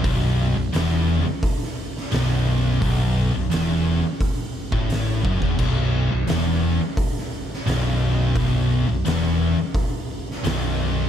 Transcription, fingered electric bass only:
0.04 0.53 B0 loud
0.56 0.73 B0 medium
0.74 1.23 E1 loud
2.13 2.78 B0 loud
2.81 3.30 B0 medium
3.35 3.51 B0 medium
3.53 4.00 E1 loud
4.73 5.21 A1 medium
5.25 5.41 F#1 medium
5.42 5.58 E1 loud
5.59 6.07 B0 medium
6.13 6.28 B0 medium
6.30 6.77 E1 medium
7.67 8.32 B0 medium
8.36 8.84 B0 medium
8.89 9.04 B0 medium
9.05 9.53 E1 loud
10.45 11.08 B0 medium

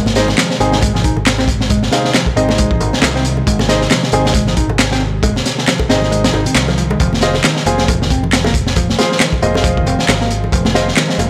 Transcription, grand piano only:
0.16 0.26 D#4 medium
0.16 0.26 G#4 medium
0.16 0.26 C5 medium
0.16 0.26 D#5 medium
0.60 0.76 D#4 medium
0.60 0.76 G#4 medium
0.60 0.76 C5 medium
0.60 0.76 G#5 medium
1.92 2.08 D#4 medium
1.92 2.08 G#4 medium
1.92 2.08 C5 medium
1.92 2.08 F5 medium
2.37 3.67 D#4 medium
2.37 3.67 G#4 medium
2.37 3.67 C5 medium
2.37 3.67 D#5 medium
3.69 3.79 D#4 medium
3.69 3.79 G#4 medium
3.69 3.79 C5 medium
3.69 3.79 D#5 medium
4.13 4.29 D#4 medium
4.13 4.29 G#4 medium
4.13 4.29 C5 medium
4.13 4.29 G#5 medium
5.90 6.99 D#4 medium
5.90 6.99 G#4 medium
5.90 6.99 C5 medium
5.90 6.99 D#5 medium
7.22 7.32 F4 medium
7.22 7.32 G#4 medium
7.22 7.32 C5 medium
7.22 7.33 D#5 medium
7.66 7.82 F4 medium
7.66 7.82 G#4 medium
7.66 7.82 C5 medium
7.66 7.82 G#5 medium
8.98 9.14 F4 medium
8.98 9.14 G#4 medium
8.98 9.14 C5 medium
8.98 9.14 F5 medium
9.43 10.73 F4 medium
9.43 10.73 G#4 medium
9.43 10.73 C5 medium
9.43 10.73 D#5 medium
10.75 10.85 F4 medium
10.75 10.85 G#4 medium
10.75 10.85 C5 medium
10.75 10.85 D#5 medium

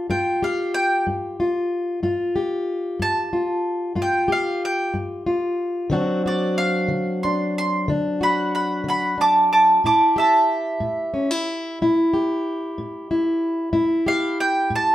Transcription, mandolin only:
0.11 0.41 G5 medium
0.44 0.74 F5 medium
0.74 1.05 G5 loud
3.02 3.96 A5 loud
4.02 4.31 G5 medium
4.32 4.63 F5 medium
4.65 4.95 G5 medium
6.27 6.58 D5 medium
6.58 7.21 F5 medium
7.23 7.54 C6 medium
7.58 7.88 C6 medium
8.23 8.52 F#5 medium
8.23 8.53 B5 medium
8.55 8.84 F#5 medium
8.55 8.86 B5 medium
8.88 9.17 F#5 medium
8.88 9.19 B5 medium
9.21 9.50 A5 medium
9.21 9.51 D6 medium
9.53 9.82 A5 medium
9.53 9.83 D6 medium
9.86 10.15 A5 medium
9.86 10.16 D6 medium
10.18 12.08 E5 medium
10.18 12.09 A5 medium
14.08 14.39 F5 medium
14.40 14.72 G5 medium
14.75 14.95 A5 medium

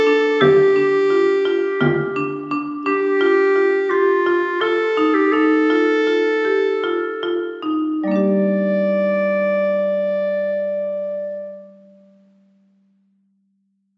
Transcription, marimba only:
0.07 0.28 D4 medium
0.41 0.62 G4 medium
0.76 0.97 D4 medium
1.10 1.32 F4 medium
1.45 1.67 F4 medium
1.81 2.02 F4 medium
2.16 2.37 D4 medium
2.51 2.72 D4 medium
2.86 3.07 D4 medium
3.21 3.42 F4 medium
3.56 3.77 F4 medium
3.91 4.12 G4 medium
4.26 4.48 F4 medium
4.61 4.83 F4 medium
4.97 5.19 D#4 medium
5.33 5.55 D#4 medium
5.70 5.92 F4 medium
6.07 6.30 F4 medium
6.45 6.68 G4 medium
6.84 7.07 F4 medium
7.23 7.47 F4 medium
7.63 7.87 D#4 medium
8.04 12.34 G3 soft
8.08 12.38 A#3 soft
8.08 12.42 D4 soft
8.16 12.44 G4 soft

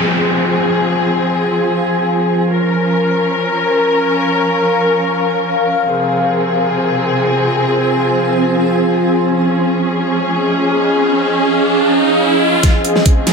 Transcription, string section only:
0.00 5.83 F3 medium
0.00 2.46 C4 medium
0.00 2.46 G#4 medium
2.49 5.84 C#4 medium
2.49 5.84 A#4 medium
5.87 9.22 C3 medium
5.87 12.59 F3 medium
5.87 9.22 C4 medium
5.87 9.22 G#4 medium
9.25 12.60 C#4 medium
9.25 12.60 G#4 medium
12.63 13.33 F3 medium
12.63 13.33 C4 medium
12.63 13.33 G#4 medium

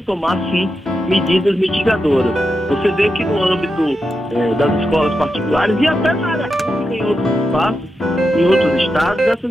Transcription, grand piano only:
0.27 0.68 F#2 medium
0.27 0.68 A3 medium
0.27 0.68 C4 medium
0.27 0.68 E4 medium
0.86 1.03 F#2 medium
0.86 1.03 A3 medium
0.86 1.03 C4 medium
0.86 1.03 E4 loud
1.11 1.36 F#2 medium
1.11 1.36 A3 medium
1.11 1.36 C4 medium
1.11 1.36 E4 loud
1.68 1.80 E2 medium
1.68 1.80 G3 medium
1.68 1.80 D4 medium
1.68 1.80 F#4 medium
1.85 2.03 E2 medium
1.85 2.03 G3 medium
1.85 2.03 D4 medium
1.85 2.03 F#4 medium
2.10 2.16 E2 medium
2.10 2.16 G3 medium
2.10 2.16 D4 medium
2.10 2.16 F#4 medium
2.19 2.65 E2 medium
2.19 2.65 G3 medium
2.19 2.65 D4 medium
2.19 2.66 F#4 loud
2.19 2.27 A5 medium
2.27 2.35 G5 medium
2.36 2.51 E5 medium
2.52 2.68 D5 medium
2.68 2.92 E2 medium
2.68 2.92 G3 medium
2.68 2.92 D4 medium
2.68 2.92 F#4 medium
3.01 3.13 E2 medium
3.01 3.13 G3 medium
3.01 3.13 D4 medium
3.01 3.13 F#4 medium
3.19 3.24 E2 medium
3.19 3.24 G3 medium
3.19 3.25 D4 medium
3.19 3.24 E4 medium
3.26 3.73 E2 medium
3.26 3.73 G3 medium
3.26 3.73 D4 medium
3.26 3.73 A4 medium
4.01 4.25 B2 medium
4.01 4.25 A3 medium
4.01 4.25 D4 medium
4.01 4.25 F4 medium
4.35 4.46 B2 medium
4.35 4.46 A3 medium
4.35 4.46 D4 medium
4.35 4.46 F4 medium
4.50 4.57 B2 medium
4.50 4.57 A3 medium
4.50 4.57 D4 medium
4.50 4.57 F4 medium
4.59 4.67 B2 medium
4.59 4.68 A3 medium
4.59 4.66 D4 medium
4.59 4.66 F4 loud
4.67 5.21 E2 medium
4.67 5.21 G#3 medium
4.67 5.21 B3 medium
4.67 5.21 D4 medium
4.67 5.21 F4 medium
5.35 5.58 A2 medium
5.35 5.58 G3 medium
5.35 5.58 B3 medium
5.35 5.58 C4 medium
5.35 5.58 E4 medium
5.67 5.79 A2 medium
5.67 5.79 G3 medium
5.67 5.79 B3 medium
5.67 5.79 C4 medium
5.67 5.79 F#4 medium
5.85 5.90 A2 medium
5.85 5.90 G3 medium
5.85 5.90 B3 medium
5.85 5.90 C4 medium
5.85 5.90 E4 medium
5.93 6.39 A2 medium
5.93 6.39 G3 medium
5.93 6.39 B3 medium
5.93 6.39 C4 medium
5.93 6.39 E4 medium
6.67 6.90 C3 medium
6.67 6.90 G3 medium
6.67 6.91 A#3 medium
6.67 6.90 D4 medium
6.67 6.91 E4 medium
7.00 7.12 C3 medium
7.00 7.12 G3 medium
7.00 7.12 A#3 medium
7.00 7.12 D4 medium
7.00 7.12 E4 medium
7.17 7.23 C3 medium
7.17 7.23 G3 medium
7.17 7.23 A#3 medium
7.17 7.23 D4 medium
7.17 7.23 E4 medium
7.25 7.72 C3 loud
7.25 7.72 G3 medium
7.25 7.72 A#3 medium
7.25 7.72 D4 medium
7.25 7.72 E4 loud
8.00 8.23 F2 medium
8.00 8.23 G3 medium
8.00 8.23 A3 medium
8.00 8.23 C4 medium
8.00 8.23 E4 medium
8.33 8.45 F2 medium
8.33 8.45 G3 medium
8.33 8.45 A3 medium
8.33 8.45 C4 medium
8.33 8.45 E4 medium
8.49 8.55 F2 medium
8.49 8.55 G3 medium
8.49 8.55 A3 medium
8.49 8.55 C4 medium
8.49 8.55 E4 medium
8.58 9.04 F2 medium
8.58 9.04 G3 medium
8.58 9.05 A3 medium
8.58 9.05 C4 medium
8.58 9.05 E4 medium

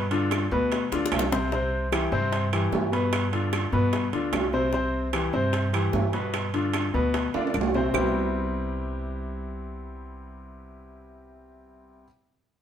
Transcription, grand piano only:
0.11 0.44 D3 medium
0.11 0.44 D4 medium
0.11 0.44 F4 medium
0.52 0.85 B2 medium
0.52 0.85 B3 medium
0.52 0.85 B4 medium
0.92 1.25 D3 medium
0.92 1.25 D4 medium
0.92 1.25 F4 medium
1.32 1.48 C3 medium
1.32 1.49 C4 medium
1.32 1.49 C5 medium
1.52 1.85 C3 medium
1.52 1.85 C4 medium
1.52 1.85 C5 medium
1.92 2.08 E3 medium
1.92 2.09 E4 medium
1.92 2.09 G4 medium
2.12 2.45 C3 medium
2.12 2.45 C4 medium
2.12 2.45 C5 medium
2.53 2.86 E3 medium
2.53 2.86 E4 medium
2.53 2.86 G4 medium
2.92 3.25 B2 medium
2.92 3.25 B3 medium
2.92 3.26 B4 medium
3.32 3.65 D3 medium
3.32 3.66 D4 medium
3.32 3.66 F4 medium
3.73 4.06 B2 medium
3.73 4.06 B3 medium
3.73 4.06 B4 medium
4.13 4.46 D3 medium
4.13 4.46 D4 medium
4.13 4.46 F4 medium
4.53 4.70 C3 medium
4.53 4.70 C4 medium
4.53 4.70 C5 medium
4.73 5.06 C3 medium
4.73 5.06 C4 medium
4.73 5.07 C5 medium
5.13 5.30 E3 medium
5.13 5.30 E4 medium
5.13 5.30 G4 medium
5.33 5.66 C3 medium
5.33 5.67 C4 medium
5.33 5.67 C5 medium
5.73 6.06 E3 medium
5.73 6.06 E4 medium
5.73 6.07 G4 medium
6.14 6.47 B2 medium
6.14 6.47 B3 medium
6.14 6.47 B4 medium
6.54 6.87 D3 medium
6.54 6.87 D4 medium
6.54 6.87 F4 medium
6.94 7.27 B2 medium
6.94 7.27 B3 medium
6.94 7.27 B4 medium
7.34 7.67 D3 medium
7.34 7.68 D4 medium
7.34 7.68 F4 medium
7.75 7.91 C3 medium
7.75 7.91 C4 medium
7.75 7.92 C5 medium
7.94 12.04 C3 medium
7.94 12.04 G3 medium
7.94 12.04 B3 medium
7.94 12.05 C4 medium
7.94 12.05 E4 medium
7.94 12.05 G4 medium

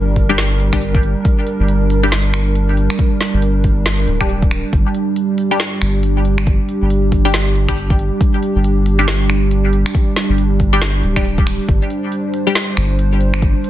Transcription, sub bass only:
0.00 1.15 G1 medium
1.60 2.88 G1 medium
3.34 4.07 G1 medium
4.07 4.62 D1 medium
4.73 4.85 G1 loud
5.82 6.58 G1 loud
6.82 8.10 G1 medium
8.55 9.84 G1 medium
10.29 11.03 G1 medium
11.03 11.58 D1 medium
11.69 11.80 G1 loud
12.77 13.54 G1 loud

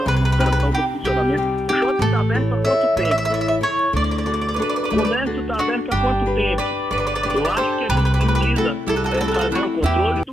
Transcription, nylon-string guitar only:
0.06 0.69 C3 medium
0.39 0.70 C4 soft
0.39 0.70 D#4 soft
0.39 0.71 G4 soft
0.71 1.24 C4 soft
0.71 1.24 D#4 soft
0.71 1.24 G4 soft
1.04 1.67 G3 medium
1.37 1.68 C4 soft
1.37 1.68 D#4 soft
1.37 1.69 G4 medium
1.69 1.94 C4 soft
1.69 1.94 D#4 soft
1.69 1.94 G4 medium
2.01 2.63 A3 medium
2.34 2.64 E4 soft
2.34 2.64 A4 soft
2.34 2.65 C#5 soft
2.65 3.17 E4 soft
2.65 3.17 A4 soft
2.65 3.17 C#5 soft
2.97 3.60 E3 medium
3.30 3.60 E4 soft
3.30 3.60 A4 soft
3.30 3.60 C#5 medium
3.61 3.86 E4 medium
3.61 3.86 A4 soft
3.61 3.87 C#5 medium
3.93 4.57 D3 medium
4.26 4.57 D4 soft
4.26 4.58 F#4 soft
4.26 4.58 A4 medium
4.58 5.13 D4 soft
4.58 5.13 F#4 soft
4.58 5.13 A4 soft
4.92 5.57 A3 medium
5.26 5.57 D4 soft
5.26 5.58 F#4 soft
5.26 5.58 A4 medium
5.59 5.85 D4 soft
5.59 5.86 F#4 soft
5.59 5.86 A4 soft
5.92 6.57 G3 medium
6.26 6.57 D4 soft
6.26 6.57 G4 soft
6.26 6.58 B4 soft
6.58 7.12 D4 soft
6.58 7.12 G4 soft
6.58 7.12 B4 soft
6.90 7.55 D3 medium
7.24 7.56 D4 soft
7.24 7.56 G4 soft
7.24 7.77 D5 soft
7.57 7.83 D4 soft
7.57 7.83 G4 soft
7.90 8.54 C3 medium
8.23 8.55 A3 soft
8.23 8.55 C4 soft
8.23 8.55 E4 medium
8.56 9.08 A3 soft
8.56 9.08 C4 soft
8.56 9.08 E4 medium
8.86 9.50 G3 medium
9.20 9.49 A3 soft
9.20 9.50 C4 soft
9.20 9.51 E4 soft
9.51 9.76 A3 soft
9.51 9.77 C4 soft
9.51 9.77 E4 medium
9.83 10.23 E3 medium
10.16 10.23 B3 soft
10.16 10.23 E4 soft
10.16 10.23 G4 soft

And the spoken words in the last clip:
uma consideração do funcionamento. O shopping está aberto há quanto tempo? O comércio está aberto há quanto tempo? Eu acho que a gente precisa é, fazer um controle do